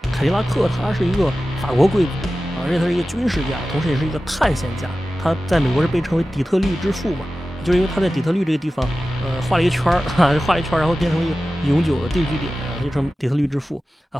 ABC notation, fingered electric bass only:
X:1
M:4/4
L:1/16
Q:"Swing" 1/4=55
K:Clyd
V:1 name="Fingered electric bass" clef=bass
B,,,,4 C,,,4 ^E,,,4 B,,,,2 B,,,,2 | F,,,4 B,,,, B,,,,2 z ^E,,,4 =E,,, z3 | B,,,,4 C,,,4 ^E,,,4 B,,,,2 B,,,,2 |]